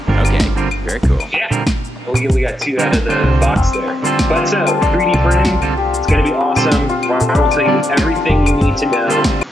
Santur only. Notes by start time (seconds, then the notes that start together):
3.56 C4
4.04 C5
4.36 F4
4.67 A4
4.82 D4
5.46 F4
5.77 G4
6.09 C4
6.58 C5
6.90 F4
7.21 A4
7.35 D4
7.98 F4
8.29 G4
8.61 C4
9.10 C5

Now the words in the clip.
Okay. Very cool. Yeah. Oh, we we got two out of the box there. But so 3D printing, it's going to be awesome. Ryan will tell you everything you need to know.